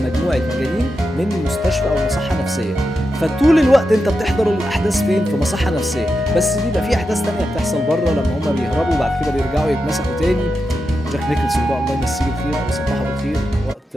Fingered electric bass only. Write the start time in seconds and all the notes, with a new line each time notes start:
0.13 D#2
0.33 D#2
0.79 D#2
0.98 F2
1.64 G#1
2.11 C#2
2.30 F#2
2.76 C#2
2.96 C#2
3.42 C#2
3.62 F#2
4.28 F#2
4.74 F#2
4.94 G#2
5.41 D#2
5.60 D#2
6.07 B1
6.26 A#1
6.92 F2
7.39 A#2
7.58 A#2
8.05 F2
8.25 F2
8.71 F2
8.91 F#1
9.57 C#2
10.03 D#2
10.23 G#1
10.69 D#2
10.89 D#2
11.35 D#2
11.55 D#2
12.20 A#1
12.67 D#2
12.87 C#2
13.33 G#1
13.53 G#1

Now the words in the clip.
مجموعة مجانين من مستشفى أو مصحة نفسية. فطول الوقت أنت بتحضر الأحداث فين؟ في مصحة نفسية. بس بيبقى في أحداث تانية بتحصل بره لما هم بيهربوا وبعد كده بيرجعوا يتمسكوا تاني. جاك نيكلسون بقى الله يمسيه بالخير أو يصبحه بالخير. وقت